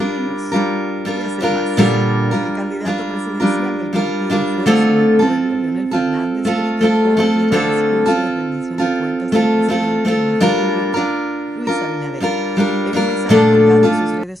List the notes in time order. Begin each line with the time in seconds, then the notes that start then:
Already playing: G3
0.00 D4 F4 A#4
0.52 G3 D4 F4 A#4
1.05 G3 D4 F4 A#4
1.41 G3 D4 F4 A#4
1.77 A#2 D3 G3 D4 F4 A#4
2.31 G3 D4 F4 A#4
2.85 G3 D4 F4 A#4
3.40 G3 D4 F4 A#4
3.93 G3 D4 F4 A#4
4.30 G3 D4 F4 A#4
4.66 D3 A3 C4 F4 A4
5.19 C4 F4 A4
5.91 C4 F4 A4
6.45 A3 C4 F4 A4
6.81 A3 C4 F4 A4
7.17 A3 C4 F4 A4
7.52 D3 A3 C4 F4 A4
8.06 C4 F4 A4
8.78 C4 F4 A4
9.32 A3 C4 F4 A4
9.68 A3 C4 F4 A4
10.05 A3 C4 F4 A4
10.40 G3 D4 F4 A#4
10.94 D4 F4 A#4
11.67 D4 F4 A#4
12.20 G3 D4 F4 A#4
12.57 G3 D4 F4 A#4
12.93 G3 D4 F4 A#4
13.29 A#2 D3 A3 D4 F4 A4
13.83 A3 D4 F4 A4